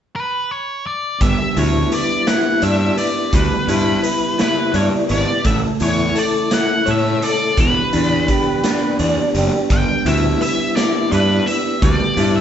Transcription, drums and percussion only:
1.21 kick, closed hi-hat
1.57 closed hi-hat
1.92 closed hi-hat
2.27 snare, closed hi-hat
2.62 closed hi-hat
2.98 closed hi-hat
3.33 kick, closed hi-hat
3.68 closed hi-hat
4.04 closed hi-hat
4.39 snare, closed hi-hat
4.74 closed hi-hat
5.09 closed hi-hat
5.44 kick, closed hi-hat
5.80 closed hi-hat
6.16 closed hi-hat
6.51 snare, closed hi-hat
6.86 closed hi-hat
7.22 closed hi-hat
7.57 kick, closed hi-hat
7.93 closed hi-hat
8.28 kick, closed hi-hat
8.64 snare, closed hi-hat
8.99 closed hi-hat
9.35 closed hi-hat
9.70 kick, closed hi-hat
10.06 closed hi-hat
10.41 closed hi-hat
10.77 snare, closed hi-hat
11.12 closed hi-hat
11.47 closed hi-hat
11.82 kick, closed hi-hat
12.17 closed hi-hat

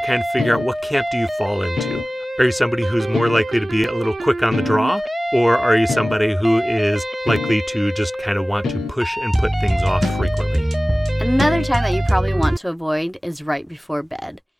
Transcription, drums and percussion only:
9.34 kick, closed hi-hat
9.68 kick, closed hi-hat
9.86 closed hi-hat
10.02 snare, closed hi-hat
10.20 kick
10.37 closed hi-hat
10.55 kick, closed hi-hat
10.71 closed hi-hat
10.89 kick
11.06 closed hi-hat
11.40 snare, closed hi-hat
11.74 closed hi-hat
12.09 kick, closed hi-hat
12.43 kick, closed hi-hat

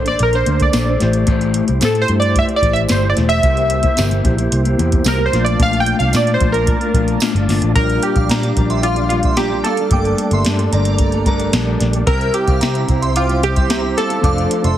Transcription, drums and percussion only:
0.06 closed hi-hat
0.19 closed hi-hat
0.33 closed hi-hat
0.46 closed hi-hat
0.60 kick, closed hi-hat
0.73 snare, closed hi-hat, tambourine
1.00 snare, closed hi-hat
1.13 closed hi-hat
1.27 kick, closed hi-hat
1.41 closed hi-hat
1.54 closed hi-hat
1.68 closed hi-hat
1.81 snare, closed hi-hat, tambourine
1.95 closed hi-hat
2.08 closed hi-hat
2.22 closed hi-hat
2.36 kick, closed hi-hat
2.49 closed hi-hat
2.62 kick, closed hi-hat
2.76 closed hi-hat
2.89 snare, closed hi-hat, tambourine
3.17 snare, closed hi-hat
3.30 closed hi-hat
3.43 kick, closed hi-hat
3.57 closed hi-hat
3.70 closed hi-hat
3.83 kick, closed hi-hat
3.97 snare, closed hi-hat, tambourine
4.11 closed hi-hat
4.25 kick, closed hi-hat
4.38 closed hi-hat
4.52 closed hi-hat
4.65 closed hi-hat
4.79 closed hi-hat
4.92 kick, closed hi-hat
5.04 snare, closed hi-hat, tambourine
5.33 snare, closed hi-hat
5.46 closed hi-hat
5.59 kick, closed hi-hat
5.73 closed hi-hat
5.86 closed hi-hat
6.00 closed hi-hat
6.13 snare, closed hi-hat, tambourine
6.27 closed hi-hat
6.41 kick, closed hi-hat
6.54 closed hi-hat
6.67 kick, closed hi-hat
6.81 closed hi-hat
6.94 kick, closed hi-hat
7.08 closed hi-hat
7.20 snare, closed hi-hat, tambourine
7.36 closed hi-hat
7.49 snare, open hi-hat
7.62 closed hi-hat
7.75 kick, closed hi-hat
7.90 closed hi-hat
8.03 closed hi-hat
8.16 kick, closed hi-hat
8.29 snare, closed hi-hat
8.43 closed hi-hat
8.57 kick, closed hi-hat
8.70 closed hi-hat
8.83 closed hi-hat
8.96 closed hi-hat
9.10 closed hi-hat
9.23 kick, closed hi-hat
9.37 snare, closed hi-hat
9.65 snare, closed hi-hat
9.77 closed hi-hat
9.91 kick, closed hi-hat
10.05 closed hi-hat
10.18 closed hi-hat
10.31 closed hi-hat
10.45 snare, closed hi-hat
10.59 closed hi-hat
10.73 closed hi-hat
10.85 closed hi-hat
10.98 kick, closed hi-hat
11.12 closed hi-hat
11.26 kick, closed hi-hat
11.40 closed hi-hat
11.53 snare, closed hi-hat
11.81 snare, closed hi-hat
11.93 closed hi-hat
12.07 kick, closed hi-hat
12.21 closed hi-hat
12.34 closed hi-hat
12.48 kick, closed hi-hat
12.61 snare, closed hi-hat
12.75 closed hi-hat
12.89 kick, closed hi-hat
13.03 closed hi-hat
13.16 closed hi-hat
13.29 closed hi-hat
13.43 closed hi-hat
13.56 kick, closed hi-hat
13.70 snare, closed hi-hat
13.98 snare, closed hi-hat
14.10 closed hi-hat
14.24 kick, closed hi-hat
14.38 closed hi-hat
14.51 closed hi-hat
14.64 closed hi-hat

